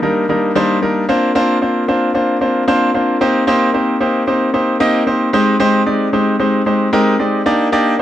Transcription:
grand piano
0.02 G3 A#3 D4 D#4 A#4
0.29 G3 A#3 D4 D#4 A#4
0.56 G3 A#3 D4 D#4 C5
0.82 G3 A#3 D4 D#4 A#4
1.09 A#3 C4 D4 F4 C5
1.35 A#3 C4 D4 F4 C5
1.62 A#3 C4 D4 F4 C5
1.88 A#3 C4 D4 F4 C5
2.14 A#3 C4 D4 F4 C5
2.41 A#3 C4 D4 F4 C5
2.68 A#3 C4 D4 F4 C5
2.94 A#3 C4 D4 F4 C5
3.21 A#3 C4 D#4 G4 C5
3.47 A#3 C4 D#4 G4 C5
3.74 A#3 C4 D#4 G4 C5
4.00 A#3 C4 D#4 G4 C5
4.27 A#3 C4 D#4 G4 C5
4.54 A#3 C4 D#4 G4 C5
4.80 A#3 C4 D#4 G4 D#5
5.07 A#3 C4 D#4 G4 C5
5.33 G#3 C4 D#4 G4 C5
5.60 G#3 C4 D#4 G4 C5
5.86 G#3 C4 D#4 G4 D5
6.13 G#3 C4 D#4 G4 C5
6.39 G#3 C4 D#4 G4 C5
6.66 G#3 C4 D#4 G4 C5
6.93 G#3 C4 D#4 G4 A#4 D#5
7.19 G#3 C4 D#4 G4 D5
7.46 A#3 D4 D#4 G4 D5
7.72 A#3 D4 D#4 G4 D5

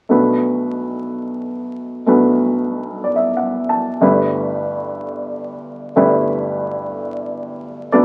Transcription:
grand piano
0.09 B1 B2 A3 D4 F#4 B4
2.06 B1 B2 A3 D4 F#4 B4
3.04 D5
3.16 E5
3.37 F#5
3.69 A5
4.01 G1 G2 A3 E4 G4 B4
5.96 G1 G2 A3 E4 G4 B4
7.92 B1 B2 A3 D4 F#4 A4 B4 D5

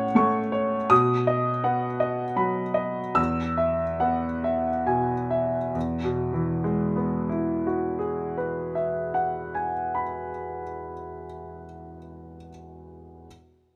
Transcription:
grand piano
Already playing: A2 C#4 C#5 F#5 C#6
0.15 A3 C#6
0.52 C#5
0.90 B2 D#6
1.27 D#5
1.64 B3 F#5
2.00 D#5
2.36 F#3 B5
2.74 D#5
3.15 E2 E6
3.57 E5
4.00 B3 F#5
4.44 E5
4.87 B2 G#5
5.31 E5
5.75 E2
6.04 B2
6.33 E3
6.64 G#3
6.96 B3
7.29 E4
7.67 F#4
7.99 G#4
8.38 B4
8.75 E5
9.14 F#5
9.55 G#5
9.95 B5

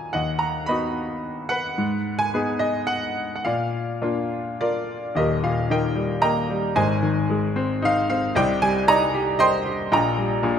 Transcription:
grand piano
Already playing: D#2 F#3 D#4 F4 A#4 F#5 G#5 A#5
0.13 D#2 D#5 F#5
0.39 A#5
0.66 B3 D#4 F#4 D#5 B5
1.49 B4 F#5
1.78 G#2
2.19 G#5
2.34 B3 D#4 G#4
2.59 D#5
2.87 F#5
3.36 F#5
3.45 A#2 D5 F5
4.02 A#3 D4 F4
4.61 F4 A#4 D5
5.15 D#1 D#2 G4 A#4 D#5
5.43 A#2 F5
5.70 D#3 A#4 D#5 G5
5.95 G3
6.22 A#3 D#5 G5 A#5
6.50 G3
6.75 G#1 G#2 C5 D#5 G#5
7.02 D#3
7.30 G#3
7.56 C4
7.82 D#4 F5
8.09 C4 F5
8.35 C2 C3 D5 D#5 G5
8.62 G3 G#5
8.88 D#4 D5 D#5 A#5
9.14 G4
9.39 C5 D#5 G5 C6
9.66 G4
9.92 A#1 A#2 D#5 G5 A#5
10.18 G3
10.43 A#1 A#2

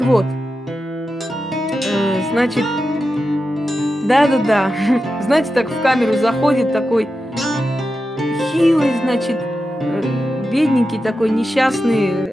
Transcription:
steel-string acoustic guitar
Already playing: E4
0.02 C3
0.67 E3
1.08 E4
1.20 G4
1.30 G2 A#4
1.52 D#4
1.71 D3 C4
1.81 E3
1.92 A#2 A#4
2.14 D#4
2.30 A2
2.54 G2 D3 B3 A#4
2.77 D#4
2.95 B3
3.01 D4
3.16 D3
3.56 E4
3.68 G4
3.78 D3
4.18 B3
4.24 D#4
4.40 D3
4.44 F4
5.03 F2 F3 A3
5.46 A3
5.68 F3 D#4
5.91 C4
6.08 A3
6.13 C4
6.30 C3
6.69 A3
6.92 A2
7.32 A#2
7.37 D4
7.53 C3 G3
7.58 E4
7.79 G4
7.94 G3
8.17 D3 A4
8.39 C5
8.57 E3 D5
8.78 F3 A3 D#4 F4 C5
9.20 F4
9.39 D#3
9.80 D3
10.02 C3 E3 A#3 C4
10.44 C4
10.65 A#2
11.05 A2
11.28 G2
11.68 G4
11.74 G4
11.92 D3

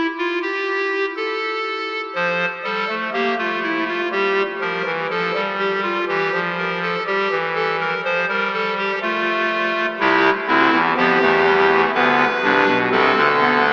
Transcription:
pipe organ
0.18 F4
0.42 G4
1.16 A4
2.15 F3 C5
2.64 G3 A4
2.89 A3
3.13 A#3 G4
3.38 A3 F4
3.63 E4
3.87 F4
4.12 G3 G4
4.61 F3 A#4
4.86 E3
5.10 F3 A4
5.34 G3
5.59 G4
5.83 F4
6.08 E3 G4
6.33 F3
6.58 A#4
6.82 A4
7.07 G3 G4
7.31 E3
7.55 A4
7.80 A#4
8.05 F3 C5
8.29 G3 A#4
8.53 A4
8.78 G4
9.02 A3 F4
10.00 C2 C3 E4 G4
10.48 D2 D3 C4 E4
10.73 E2 E3
10.97 F2 F3 B3 G4
11.22 E2 E3 A3
11.46 G3
11.70 A3
11.94 D2 D3 B3 B4
12.43 C2 C3 D4
12.67 B1 B2
12.91 C2 C3 C4 A4
13.16 D2 D3
13.41 B3
13.65 A3

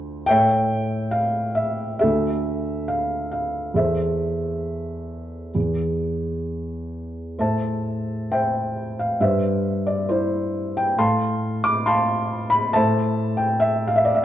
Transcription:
felt piano
Already playing: D2 F4 A4 C5
0.26 A2 C#5 E5 G5
1.11 F5
1.55 E5
1.99 D2 A4 E5
2.88 F5
3.32 F5
3.74 E2 A4 C5 E5
5.55 E2
7.39 A2 C5 E5 A5
8.32 C5 E5 G5
8.99 F5
9.20 G2 B4 C5 E5
9.87 D5
10.09 E4 C5
10.77 G5
10.98 A2 F5 A5 C6
11.64 D6
11.86 F5 A5 C6
12.50 B5
12.73 A2 C5 E5 A5
13.37 G5
13.60 E5
13.88 F5
13.96 E5
14.05 D5
14.15 E5

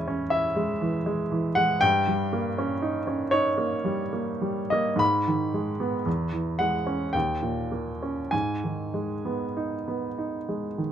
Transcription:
grand piano
Already playing: E2 E3 G#3 C#4 E4 G#5
0.08 C#4
0.30 E4 E5
0.56 G#3
0.81 E3
1.06 G#3
1.32 E3
1.55 G#3 F#5
1.81 G2 G5
2.08 G3
2.33 A#3
2.58 C#4
2.82 D#4
3.07 C#4
3.31 D#4 C#5
3.58 A#3
3.85 G3
4.13 A#3
4.41 G3
4.70 A#3 D#5
4.96 G#2 B5
5.28 D#3
5.54 G#3
5.80 B3
6.06 E2
6.32 E3
6.59 G#3 F#5
6.87 C#4
7.13 D#2 G5
7.42 A#2
7.72 A#3
8.03 C#4
8.31 G#2 G#5
8.64 D#3
8.94 G#3
9.25 B3
9.57 D#4
9.88 B3
10.18 D#4
10.49 G#3
10.78 D#3

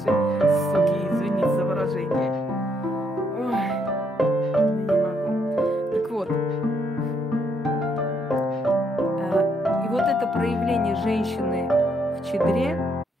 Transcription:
felt piano
Already playing: F2 C3 D3 F3
0.08 G2 C5
0.41 D3 D5
0.75 F3 D5
1.11 A#3
1.43 D3 C5
1.77 A#4
2.11 C3 C5
2.49 G3
2.83 E4
3.17 G4
3.52 G3 G5
3.70 E5
3.87 D5
4.20 D3 C5
4.54 A3 D5
4.89 F4 D5
5.26 A3
5.58 F4 C5
5.92 A4
6.26 D3 A#4
6.63 A#3
6.97 D3
7.31 A#3
7.65 D3 G5
7.82 F5
7.98 D5
8.30 C3 C5
8.65 G3 D5
8.98 E3 C5
9.32 G4 D5
9.65 G3 E5
9.99 F5
10.35 F2
10.69 C3
11.02 A3
11.38 C4
11.70 C3 D5
12.40 F2 C5
12.78 C3

